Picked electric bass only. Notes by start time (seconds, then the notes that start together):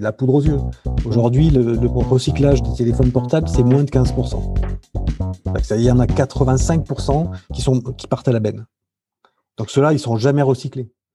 0.47 B1
0.85 B1
0.98 muted picked electric bass stroke
1.11 B2
1.37 B1
1.76 B1
2.01 B2
2.27 D#2
2.40 A#1
2.52 B1
2.91 B1
3.16 B2
3.42 E2
3.55 B2
3.93 B1
4.05 B1
4.31 F#1
4.95 F#1
5.20 F#2
5.46 F#2
5.84 F#1
6.10 F#2
6.35 B1
6.48 F1
6.61 F#1
6.98 F#1
7.24 F#2
7.50 C#2
7.87 F#1
8.13 C#2
8.38 F1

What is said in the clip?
de la poudre aux yeux. Aujourd'hui, le, le recyclage des téléphones portables, c'est moins de 15%. Donc, ça, il y en a 85% qui, sont, qui partent à la benne. Donc, ceux-là, ils sont jamais recyclés.